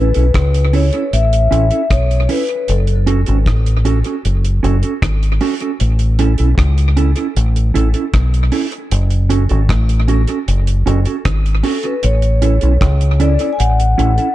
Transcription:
Already playing: A1 B4
0.14 B1 C#4 E4 A4, closed hi-hat
0.34 C#2, kick, cross-stick, closed hi-hat
0.54 closed hi-hat
0.73 C#4 E4 A4 C#5, open hi-hat
0.93 C#4 E4 A4, closed hi-hat
1.13 A1 E5, closed hi-hat
1.33 closed hi-hat
1.51 A1 C#4 E4 A4, closed hi-hat
1.71 C#4 E4 A4, closed hi-hat
1.91 B1 C#5, kick, cross-stick, closed hi-hat
2.11 closed hi-hat
2.29 C#4 E4 A4 B4, open hi-hat
2.48 closed hi-hat
2.68 F#1 A4, closed hi-hat
2.87 closed hi-hat
3.06 C#4 F#4 A4, closed hi-hat
3.26 G#1 C#4 F#4 A4, closed hi-hat
3.46 A1, kick, cross-stick, closed hi-hat
3.66 closed hi-hat
3.85 C#4 F#4 A4, closed hi-hat
4.04 C#4 F#4 A4, closed hi-hat
4.25 F#1, closed hi-hat
4.45 closed hi-hat
4.63 F#1 C#4 F#4 A4, closed hi-hat
4.83 C#4 F#4 A4, closed hi-hat
5.02 G#1, kick, cross-stick, closed hi-hat
5.23 closed hi-hat
5.41 C#4 F#4 A4, open hi-hat
5.60 C#4 F#4 A4, closed hi-hat
5.80 A1, closed hi-hat
5.99 closed hi-hat
6.19 C#4 E4 A4, closed hi-hat
6.38 B1 C#4 E4 A4, closed hi-hat
6.58 C#2, kick, cross-stick, closed hi-hat
6.78 closed hi-hat
6.97 C#4 E4 A4, closed hi-hat
7.16 C#4 E4 A4, closed hi-hat
7.36 A1, closed hi-hat
7.56 closed hi-hat
7.74 A1 C#4 E4 A4, closed hi-hat
7.94 C#4 E4 A4, closed hi-hat
8.14 B1, kick, cross-stick, closed hi-hat
8.34 closed hi-hat
8.52 C#4 E4 A4, open hi-hat
8.72 closed hi-hat
8.91 F#1, closed hi-hat
9.10 closed hi-hat
9.30 C#4 F#4 A4, closed hi-hat
9.49 G#1 C#4 F#4 A4, closed hi-hat
9.69 A1, kick, cross-stick, closed hi-hat
9.89 closed hi-hat
10.08 C#4 F#4 A4, closed hi-hat
10.27 C#4 F#4 A4, closed hi-hat
10.48 F#1, closed hi-hat
10.67 closed hi-hat
10.86 F#1 C#4 F#4 A4, closed hi-hat
11.05 C#4 F#4 A4, closed hi-hat
11.25 G#1, kick, cross-stick, closed hi-hat
11.46 closed hi-hat
11.63 C#4 F#4 A4, open hi-hat
11.83 C#4 F#4 A4 B4, closed hi-hat
12.03 A1 C#5, closed hi-hat
12.22 closed hi-hat
12.42 C#4 E4 A4, closed hi-hat
12.61 B1 C#4 E4 A4, closed hi-hat
12.81 C#2, kick, cross-stick, closed hi-hat
13.01 closed hi-hat
13.20 C#4 E4 A4 D5, closed hi-hat
13.39 C#4 E4 A4, closed hi-hat
13.53 G#5
13.59 A1 F#5, closed hi-hat
13.80 closed hi-hat
13.98 A1 C#4 E4 A4, closed hi-hat
14.18 C#4 E4 A4, closed hi-hat

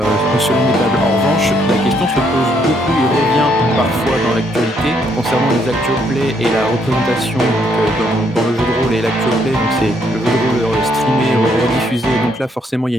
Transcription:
0.00 G1 G2 D3 G3, kick, crash
0.25 G1 G2 D3 G3 D5
0.48 G1 G2 D3 G3 E5, open hi-hat
0.72 G1 G2 D3 G3 G5, snare, open hi-hat
0.96 G1 G2 D3 G3, kick, open hi-hat
1.01 E5
1.20 G1 G2 D3 G3, open hi-hat
1.43 G1 G2 D3 G3, kick, snare, open hi-hat
1.60 D5
1.68 G1 G2 D3 G3, snare, open hi-hat
1.73 G5
1.91 D2 G2 D3 G3, kick, open hi-hat
2.15 F1 F2 C3 F3, kick, open hi-hat
2.21 F5
2.39 D2 F2 C3 F3, open hi-hat
2.63 F1 F2 C3 F3 F5, snare, open hi-hat
2.87 G1 F2 C3 F3 G5, kick, open hi-hat
3.11 A1 A2 E3 A3 A5, snare
3.35 A1 A2 E3 A3, high tom
3.59 E2 A2 E3 A3, mid tom
3.71 mid tom
3.83 A1 A2 E3 A3, floor tom
3.95 floor tom
4.06 A1 A2 E3 A3, kick, crash
4.30 A1 A2 E3, crash
4.54 snare, crash
4.78 E2 E3 B3 E4, kick, crash
5.01 A1 A2 E3, kick, crash
5.25 A1 A2 E3 A3, crash
5.49 A1 A2 E3, snare, crash
5.72 C2 C3 G3 C4, kick, crash
5.96 A1 A2 E3, kick, crash
6.19 A1 A2 E3, crash
6.43 A1 A2 E3 A3, snare, crash
6.57 snare
6.68 A1 A2 E3, crash
6.81 snare
6.91 C2 C3 G3 C4, kick, crash
7.15 A1 A2 E3, crash
7.39 A1 A2 E3 A3, snare, crash
7.63 crash
7.86 A1 A2 E3 A3, kick, crash
8.11 A1 A2 E3, crash
8.35 snare, crash
8.58 E2 E3 B3 E4, kick, crash
8.82 A1 A2 E3, kick, crash
9.05 A1 A2 E3 A3, crash
9.29 A1 A2 E3, snare, crash
9.53 C2 C3 G3 C4, kick, crash
9.77 A1 A2 E3, kick, crash
10.01 A1 A2 E3, crash
10.24 A1 A2 E3 A3, snare, crash
10.48 A1 A2 E3, crash
10.73 D2 D3 A3 D4, kick, crash
10.97 crash
11.21 A2 A3 E4 A4, snare
11.33 mid tom
11.44 E2 E3 B3 E4, snare
11.57 snare
11.68 A1 A2 E3 A3, kick, snare
12.04 A1 A2 E3 A3, kick, crash

